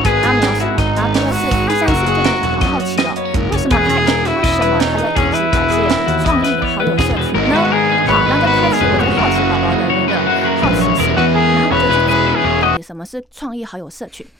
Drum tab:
HH |x--x--x--x--x--x--x--x--x--x--|x--x--x--x--x--x--x--x--x--x--|x--x--x--x--x--x--x--x--x--x--|x--x--x--x--x--x--------------|
SD |------o-----o-----o-----------|------o-----o-----o-----------|------o--o--------o-----------|------o--------o--------o-----|
T2 |------------------------------|------------------------------|------------------------------|----------------------o-------|
BD |o-----------o-----------o-----|o-----------o-----------o--o--|o-----------o-----------o-----|o-----------o-----o-----o-o---|

HH |------------------------------|------------------------------|------------------------------|
SD |------------------------------|------------------------------|------------------------------|
T2 |------------------------------|------------------------------|------------------------------|
BD |------------------------------|------------------------------|------------------------------|